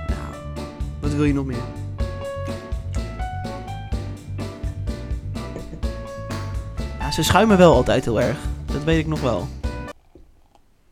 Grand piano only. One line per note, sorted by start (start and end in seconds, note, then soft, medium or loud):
0.00 0.34 E5 loud
0.32 1.24 D5 medium
1.98 2.20 C#5 medium
2.21 2.67 C#5 loud
2.96 3.18 E5 medium
3.19 3.69 F#5 medium
3.67 5.07 G5 medium
5.83 6.04 C#5 medium
6.05 6.80 C#5 medium
6.77 7.00 E5 medium
7.01 7.50 A5 loud
7.49 8.41 F#5 loud
9.63 9.88 B4 medium
9.88 9.92 D5 medium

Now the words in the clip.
Nou, wat wil je nog meer? Ja, ze schuimen wel altijd heel erg. Dat weet ik nog wel.